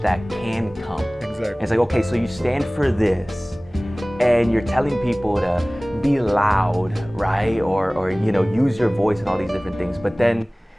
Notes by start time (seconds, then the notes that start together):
Already playing: B3 F#4 A4
0.07 G1 G3, kick, closed hi-hat
0.30 B3 F#4 A4 B4, cross-stick, closed hi-hat
0.52 G1, closed hi-hat
0.75 D2 B3 F#4 A4, kick, closed hi-hat
0.98 D3 B3 F#4 A4 C#5, kick, cross-stick, closed hi-hat
1.21 D5, closed hi-hat
1.44 closed hi-hat
1.67 G1, kick, closed hi-hat
1.90 F#1 F#3 E4 A4 C5 E5, kick, cross-stick, closed hi-hat
2.14 closed hi-hat
2.36 F#1 C5, closed hi-hat
2.59 F#1 D#4 A4 D5, kick, cross-stick, closed hi-hat
2.82 F1 F3, kick, closed hi-hat
3.06 closed hi-hat
3.28 D#4 A4 D5, cross-stick, closed hi-hat
3.52 F1, kick, closed hi-hat
3.73 E1 E3 G3 D4 F#4, kick, closed hi-hat
3.96 G3 D4 F#4, cross-stick, closed hi-hat
4.02 B4
4.20 E1 D5, closed hi-hat
4.43 B1 G3 D4 F#4, kick, closed hi-hat
4.65 B2 G3 D4 F#4 D5, kick, cross-stick, closed hi-hat
4.89 B4, closed hi-hat
5.12 closed hi-hat
5.35 E1 C5, kick, closed hi-hat
5.57 C2 C3 A#3 D4 E4, kick, cross-stick, closed hi-hat
5.81 A#4, closed hi-hat
6.03 C2, closed hi-hat
6.26 G2 C#4 G4, kick, cross-stick, closed hi-hat
6.50 A1 A3, kick, closed hi-hat
6.73 closed hi-hat
6.95 C#4 G4 A#4, cross-stick, closed hi-hat
7.18 A1, kick, closed hi-hat
7.41 D2 D3 F#3 C#4 E4
7.90 F#4
8.10 A1 F#3 C#4 E4 G4
8.33 A1 A2 A4
8.78 A1 F#3 C#4 E4 B4
9.25 C2 C3 E3 A#3 D4 C5
9.49 D5
9.72 E3 A#3 D4
9.95 G2
10.17 G2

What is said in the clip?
that can come Exactly. it's like, okay, so you stand for this and you're telling people to be loud, right? Or, or you know, use your voice and all these different things. But then